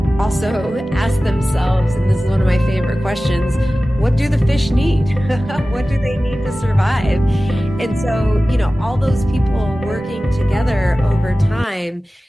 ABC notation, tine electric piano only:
X:1
M:4/4
L:1/8
Q:"Swing 16ths" 1/4=103
K:Em
V:1 name="Tine electric piano"
[E,G,B,DG]6- [E,G,B,DG] z | [E,G,A,CG]6- [E,G,A,CG] [E,G,A,CG] | [E,G,B,DG]8 | [E,G,A,B,DG]6- [E,G,A,B,DG] [E,G,B,DG]- |
[E,G,B,DG]6- [E,G,B,DG] z |]